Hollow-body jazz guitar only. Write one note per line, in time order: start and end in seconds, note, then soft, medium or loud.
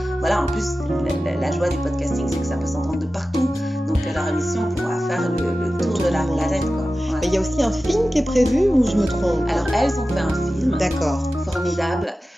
0.88 1.66 D#3 medium
0.88 1.67 C#4 medium
0.88 1.67 F4 medium
2.10 2.89 G#3 medium
2.10 2.89 B3 medium
2.10 2.89 F4 medium
5.17 5.74 F3 medium
5.17 5.75 A#3 medium
5.17 5.75 C4 medium
5.79 5.97 F3 medium
5.79 5.98 A#3 medium
5.79 5.98 C4 medium
6.61 6.98 F#3 soft
6.61 6.98 A#3 medium
6.61 6.98 D#4 medium
7.84 8.21 F3 soft
7.84 8.21 A3 medium
7.84 8.21 D#4 medium
7.84 8.21 F#4 medium
8.86 9.64 F3 medium
8.86 9.64 G#3 medium
8.86 9.64 C#4 medium
10.09 10.87 F3 medium
10.09 10.87 G#3 medium
10.09 10.88 C#4 medium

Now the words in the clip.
voilà en plus la, la- la joie du podcasting c'est que ça peut s'entendre de partout donc euh, leur émission pourra faire le, le tour, tour de la monde. planète quoi. Ouais. Mais il y a aussi un film qui est prévu ou je me trompe? Alors elles ont fait un film D'accord. formidable